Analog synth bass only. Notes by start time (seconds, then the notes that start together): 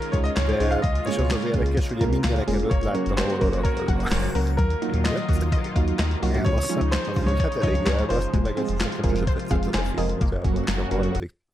0.13 C#2
0.37 C#2
0.60 C2
0.84 C#2
1.19 C#2
1.54 C#2
2.01 C#2
2.24 C#2
2.48 F1
2.71 F#1
3.06 F#1
3.41 F#1
3.88 F#1
4.12 F#1
4.35 C#2
4.59 D#2
4.94 D#2
5.29 D#2
5.76 D#2
5.99 D#2
6.23 C2
6.46 C#2
6.81 C#2
7.16 C#2
7.63 C#2
7.87 C#2
8.10 F#1
8.34 F1
8.69 F1
9.04 F1
9.51 F1
9.74 F1
9.98 F1
10.21 F#1
10.44 F#1
10.68 F#1
10.91 F#1
11.15 F#1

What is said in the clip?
de, és az az érdekes, hogy én mindenek előtt láttam a horror akadva. Egyet. Mm. Ami Elbassza. Úgy, ami úgy hát eléggé elbassza, meg ez nekem sose tetszett az a film igazából. Nekem a harmadik